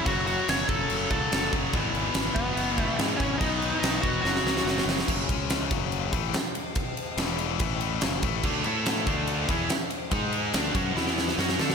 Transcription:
0.05 F#1 F#2 C#3 F#3 F#4, kick, crash
0.27 F#4, crash
0.48 F#1 C#5, snare, crash
0.68 F#1 A4, kick, crash
0.90 F#1, crash
1.10 C#2 F#2 C#3 F#3 A4, kick, crash
1.32 F#1 F#2 C#3 F#3, snare, crash
1.52 F#1 F#2 C#3 F#3, kick, crash
1.73 G#1 E2 B2 E3, kick, crash
1.94 G#1, crash
2.14 G#1, snare, crash
2.35 F#1 B3, kick, crash
2.57 F#1, crash
2.78 E2 B2 E3 A3, kick, crash
2.99 E2 G#2 B2 E3, snare, crash
3.17 G#1 E3 C#4, kick, crash
3.21 E2 B2
3.38 B1 B2 D#4, kick, crash
3.42 F#3 B3
3.62 crash
3.80 B1 D#4, crash
3.84 snare
4.02 E1 F#4, kick, crash
4.22 F#1 F#2 C#3 F#4, snare
4.26 F#3
4.36 snare
4.44 C#2, snare
4.57 snare
4.65 F#1, snare
4.78 snare
4.86 F#1, snare
4.99 snare
5.07 F#1 F#2 C#3 F#3, kick, crash
5.29 C#2 C#3 G#3 C#4, kick, ride
5.50 snare, ride
5.71 F#1 F#2 C#3 F#3, kick, ride
5.92 ride
6.13 A1 A2 E3 A3, kick, ride
6.34 snare, ride
6.55 ride
6.75 kick, ride
6.97 ride
7.17 E1 E2 B2 E3, snare, ride
7.39 ride
7.59 A1 A2 E3 A3, kick, ride
7.81 ride
8.01 F#1 F#2 C#3 F#3, snare, ride
8.22 A1 A2 E3 A3, kick, ride
8.43 D2 D3 A3 D4, kick, crash
8.64 A2 A3 E4 A4, ride
8.86 snare, ride
9.06 D2 D3 A3 D4, kick, ride
9.27 ride
9.49 E2 E3 B3 E4, kick, ride
9.69 snare, ride
9.90 ride
10.11 G#2 G#3 D#4 G#4, kick, ride
10.32 ride
10.53 D2 D3 A3 D4, snare, ride
10.75 F#2 F#3 C#4 F#4, kick, ride
10.96 E2 E3 B3 E4, snare
11.07 snare
11.18 snare
11.28 snare
11.38 F#2 F#3 C#4 F#4, snare
11.49 snare
11.59 D3 D4 A4 D5, snare
11.70 snare

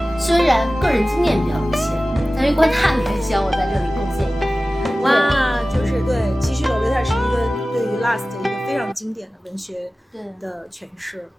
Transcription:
Already playing: A1 G3 A3 C4 E4 E5 G5 C6
0.36 C4 C5, cajon slap
0.82 G#1 G#4, cajon bass
1.25 G#2 D#3 A#3 C4 F4, cajon slap
1.71 D#4 E5
2.13 G1 G2 A3 B3 D4 G4 E5 B5, cajon bass
2.17 D4 E4
2.61 B3 B4, cajon slap
2.85 G1, cajon bass
3.06 D4, cajon slap
3.23 A4
3.51 E3 G5
3.75 G1, cajon bass
3.95 B3, cajon slap
4.20 G1, cajon bass
4.40 E3 G4, cajon slap
4.84 A3 B3 D4 F#4, cajon slap
4.93 G4
5.30 G1 C4 D5, cajon bass
5.54 D4
5.71 C2 B2 C3 G3 E4 G4 G5, cajon bass
5.76 D4 E4
6.19 C2, cajon slap
6.43 C2, cajon bass
6.64 E4 C5, cajon slap
7.08 C2 G3 B4, cajon bass
7.33 cajon slap
7.53 B3
7.98 G3
8.43 B3 G4
8.88 E4

